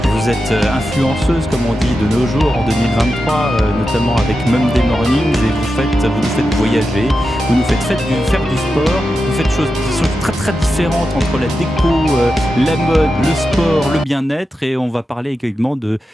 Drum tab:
HH |-x-x-x-x|-x-x-x-x|-x-x-x-x|-x-x-x-x|
SD |--o---o-|--o---o-|--o--oo-|--o---o-|
BD |o-o-o-o-|o-o-o-o-|o-o-o-o-|o-o-o-o-|

HH |-x-x-x-x|-x-x-x-x|
SD |--o---o-|--o---o-|
BD |o-o-o-o-|o-o-o-o-|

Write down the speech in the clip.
Vous êtes euh, influenceuse, comme on dit, de nos jours en 2023, euh, notamment avec Monday Mornings, et vous, faites, vous nous faites voyager, vous nous faites, du, faire du sport, vous faites des choses très très différentes entre la déco, euh, la mode, le sport, le bien-être, et on va parler également de,